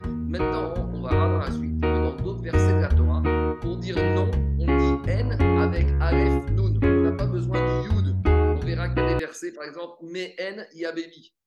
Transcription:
0.04 0.32 D#2 medium
0.39 0.68 A#1 medium
0.39 0.64 D#4 medium
0.39 0.65 F#4 medium
0.39 0.65 A#4 medium
0.76 1.04 A#1 medium
1.11 1.40 F#2 medium
1.11 1.36 D#4 medium
1.11 1.36 F#4 medium
1.11 1.36 A#4 medium
1.46 2.04 D#2 loud
1.83 2.07 D#4 medium
1.83 2.07 F#4 medium
1.83 2.08 A#4 medium
2.18 2.47 A#1 medium
2.53 2.83 F#2 medium
2.53 2.79 D#4 medium
2.53 2.79 F#4 medium
2.53 2.79 A#4 medium
2.90 3.47 D#2 loud
3.25 3.50 D#4 medium
3.25 3.51 F#4 medium
3.25 3.51 A#4 medium
3.62 3.90 A#1 medium
3.96 4.25 F#2 loud
3.96 4.22 D#4 medium
3.96 4.22 F#4 medium
3.96 4.22 A#4 medium
4.33 4.90 C#2 loud
4.68 4.93 C#4 medium
4.68 4.93 F4 medium
4.68 4.94 G#4 medium
5.04 5.33 G#1 medium
5.39 5.69 F2 loud
5.39 5.65 C#4 medium
5.39 5.65 F4 medium
5.39 5.65 G#4 medium
5.76 6.33 C#2 loud
6.12 6.37 C#4 medium
6.12 6.37 F4 medium
6.12 6.37 G#4 medium
6.47 6.76 G#1 medium
6.82 7.12 F2 medium
6.82 7.08 C#4 medium
6.82 7.08 F4 medium
6.82 7.08 G#4 medium
6.82 7.16 C#5 medium
7.19 7.76 B1 loud
7.54 7.79 D#4 medium
7.54 7.79 F#4 medium
7.54 7.80 B4 medium
7.90 8.19 F#2 loud
8.25 8.55 D#2 loud
8.25 8.51 D#4 medium
8.25 8.51 F#4 medium
8.25 8.51 G#4 loud
8.61 9.19 B1 loud
8.97 9.19 D#4 medium
8.97 9.19 F#4 medium
8.97 9.19 B4 medium

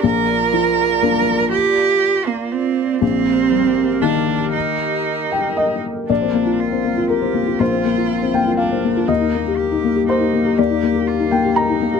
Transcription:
0.00 1.48 A#1 medium
0.00 6.09 A#3 medium
0.00 3.01 F4 medium
0.00 1.49 A#4 medium
0.00 3.03 D5 medium
0.53 1.32 F3 soft
1.02 2.97 A#3 soft
1.02 2.97 D4 medium
1.52 2.28 G4 loud
2.27 2.53 A#3 medium
2.52 3.01 C4 medium
3.01 4.50 A#1 medium
3.01 4.03 C4 loud
3.01 6.10 G4 medium
3.01 6.09 A#4 medium
3.51 4.33 G3 soft
4.01 6.05 D#3 soft
4.01 6.05 A#3 soft
4.01 4.52 D4 medium
4.53 5.80 D#4 medium
5.32 5.56 G5 medium
5.57 6.05 D#5 medium
6.09 7.56 A#1 soft
6.09 9.05 C4 soft
6.09 6.62 D4 soft
6.09 9.05 F4 soft
6.09 11.99 A#4 soft
6.09 7.06 D5 medium
6.21 6.42 C4 soft
6.34 6.54 A#3 soft
6.46 6.87 F4 soft
6.60 7.10 F4 soft
6.72 6.92 C4 soft
6.84 7.05 A#3 soft
6.97 7.37 F4 soft
7.09 7.61 G4 soft
7.09 7.56 A#4 medium
7.22 7.42 C4 soft
7.34 7.55 A#3 soft
7.47 7.67 F4 soft
7.59 9.05 A#1 soft
7.59 8.58 F4 medium
7.59 8.31 C5 medium
7.71 7.92 C4 soft
7.85 8.05 A#3 soft
7.97 8.37 F4 soft
8.22 8.42 C4 soft
8.34 8.54 A#3 soft
8.34 8.57 G5 medium
8.47 8.87 F4 soft
8.57 9.09 D4 soft
8.57 9.04 F5 medium
8.72 8.92 C4 soft
8.84 9.04 A#3 soft
8.97 9.09 F4 soft
9.08 10.53 D#2 soft
9.08 11.99 A#3 soft
9.08 9.58 D#4 soft
9.08 11.99 G4 soft
9.08 10.04 D#5 medium
9.21 9.41 D#4 soft
9.34 9.54 A#3 soft
9.47 9.87 G4 soft
9.56 10.07 G4 soft
9.71 9.91 D#4 soft
9.84 10.04 A#3 soft
9.96 10.35 G4 soft
10.08 10.59 D#4 soft
10.08 10.55 C5 medium
10.20 10.40 D#4 soft
10.33 10.53 A#3 soft
10.45 10.65 G4 soft
10.58 11.99 D#2 soft
10.58 11.09 G4 medium
10.58 11.28 D5 medium
10.70 10.90 D#4 soft
10.83 11.03 A#3 soft
10.95 11.35 G4 soft
11.07 11.57 F4 medium
11.20 11.39 D#4 soft
11.31 11.52 A#3 soft
11.31 11.55 G5 medium
11.44 11.84 G4 soft
11.56 11.99 D#4 soft
11.56 11.99 A#5 medium
11.69 11.89 D#4 soft
11.82 11.99 A#3 soft
11.94 11.99 G4 soft

